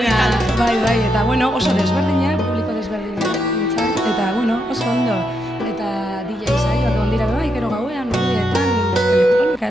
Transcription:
0.07 0.57 B1 medium
0.07 0.82 B3 medium
0.07 0.32 F#4 medium
0.32 0.40 G4 medium
0.40 0.48 F#4 medium
0.49 0.57 E4 medium
0.57 0.65 F#4 medium
0.67 0.86 G4 medium
0.83 1.34 B1 medium
0.83 1.45 A4 soft
0.83 1.45 B4 soft
0.83 1.46 D#5 soft
0.87 1.59 A4 medium
1.60 2.63 F#2 medium
1.60 2.37 F#3 medium
1.65 1.70 D#4 medium
1.70 1.76 C4 medium
1.79 2.78 D#4 medium
2.39 3.02 A4 soft
2.39 3.02 B4 soft
2.39 3.02 D#5 soft
3.17 3.93 E3 medium
3.17 3.24 G4 medium
3.25 3.32 F#4 medium
3.34 3.75 G4 medium
3.78 3.96 A4 medium
3.95 4.60 G3 soft
3.95 4.60 E4 soft
3.95 4.80 F#4 medium
3.95 4.61 B4 soft
4.76 5.59 B2 medium
4.81 6.02 E4 medium
5.60 6.28 E4 soft
5.60 6.28 G4 soft
5.60 6.29 B4 soft
6.46 7.53 B1 medium
6.46 7.27 B2 medium
6.46 8.16 D4 medium
6.88 7.27 B3 soft
7.28 7.68 B2 medium
7.70 8.10 B3 soft
8.11 9.15 F#2 medium
8.11 8.51 B2 medium
8.11 8.55 F#4 medium
8.52 8.91 B3 soft
8.52 8.95 A#4 medium
8.92 9.30 F#3 medium
8.92 9.49 B4 medium
9.31 9.55 B3 soft

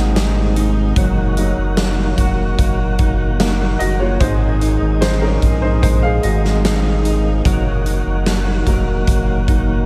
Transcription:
0.00 0.93 G#1 loud
0.00 0.97 G#2 medium
0.00 0.93 C3 medium
0.00 4.17 D#3 medium
0.00 0.92 G#3 medium
0.00 0.93 G#3 medium
0.00 0.96 G#3 medium
0.00 0.98 A#3 medium
0.00 0.14 C4 medium
0.00 0.99 C4 medium
0.00 0.56 D#4 medium
0.00 0.93 D#4 medium
0.00 0.99 D#4 medium
0.00 0.98 F#4 medium
0.00 0.97 G#4 medium
0.00 0.99 G#4 medium
0.00 0.99 A#4 medium
0.15 1.05 C4 medium
0.15 snare medium
0.15 closed hi-hat medium
0.56 1.37 D#4 medium
0.56 closed hi-hat medium
0.96 1.53 F#1 loud
0.96 4.21 F#3 medium
0.96 4.18 F#3 medium
0.96 4.18 A#3 medium
0.96 2.17 F#4 medium
0.96 4.18 F#4 medium
0.96 kick loud
0.96 closed hi-hat medium
1.37 3.38 F#3 medium
1.37 3.39 A#3 soft
1.37 2.98 D#4 medium
1.37 3.39 D#4 medium
1.37 closed hi-hat medium
1.58 2.14 F#1 medium
1.77 2.58 A#3 medium
1.77 snare loud
1.77 closed hi-hat medium
2.18 2.56 F1 medium
2.18 4.21 F#4 medium
2.18 kick medium
2.18 closed hi-hat medium
2.58 3.76 F#1 medium
2.58 3.38 A#3 medium
2.58 kick medium
2.58 closed hi-hat medium
2.98 3.80 D#4 medium
2.98 kick medium
2.98 closed hi-hat medium
3.40 3.76 F#3 soft
3.40 4.29 A#3 medium
3.40 3.77 A#3 soft
3.40 3.77 D#4 medium
3.40 snare loud
3.40 closed hi-hat medium
3.79 4.18 F#1 medium
3.79 4.61 D#4 medium
3.79 4.00 F#4 medium
3.79 4.01 D#5 medium
3.79 closed hi-hat medium
3.99 4.07 F4 medium
3.99 4.04 C#5 medium
4.20 4.78 G#1 loud
4.20 7.45 G#2 medium
4.20 9.85 D#3 medium
4.20 5.38 G#3 medium
4.20 7.42 G#3 medium
4.20 5.39 C4 soft
4.20 7.42 D#4 medium
4.20 4.99 D#4 medium
4.20 5.41 G#4 medium
4.20 4.99 C5 medium
4.20 kick loud
4.20 closed hi-hat medium
4.61 6.23 D#4 medium
4.61 closed hi-hat medium
4.81 5.38 G#1 medium
5.01 6.63 C4 medium
5.01 5.22 D#4 medium
5.01 5.22 C5 medium
5.01 snare loud
5.01 closed hi-hat medium
5.21 5.61 C#4 soft
5.21 5.64 A#4 medium
5.42 6.20 A#1 medium
5.42 7.45 G#4 medium
5.42 kick medium
5.42 closed hi-hat medium
5.62 5.82 D#4 medium
5.62 5.81 C5 medium
5.82 7.45 G#3 medium
5.82 6.02 D#4 medium
5.82 6.02 C5 medium
5.82 kick medium
5.82 closed hi-hat medium
6.03 6.23 G#4 medium
6.03 6.24 F5 medium
6.23 7.41 G#1 medium
6.23 7.04 D#4 medium
6.23 7.01 F#4 medium
6.23 7.00 D#5 medium
6.23 closed hi-hat medium
6.45 snare soft
6.64 7.53 C4 medium
6.64 snare loud
6.64 closed hi-hat medium
7.05 7.85 D#4 medium
7.05 closed hi-hat medium
7.45 8.02 F#1 medium
7.45 9.85 F#3 medium
7.45 9.85 A#3 medium
7.45 9.85 F#4 medium
7.45 8.65 A#4 medium
7.45 kick loud
7.45 closed hi-hat medium
7.86 9.47 D#4 medium
7.86 closed hi-hat medium
8.06 8.63 F#1 medium
8.26 9.06 A#3 medium
8.26 snare medium
8.26 closed hi-hat medium
8.66 9.05 F1 medium
8.66 9.85 F#3 soft
8.66 9.85 A#3 soft
8.66 9.85 D#4 medium
8.66 9.85 A#4 medium
8.66 kick medium
8.66 closed hi-hat medium
9.07 9.85 F#1 loud
9.07 9.85 A#3 medium
9.07 kick medium
9.07 closed hi-hat medium
9.48 9.85 D#4 medium
9.48 kick medium
9.48 closed hi-hat medium

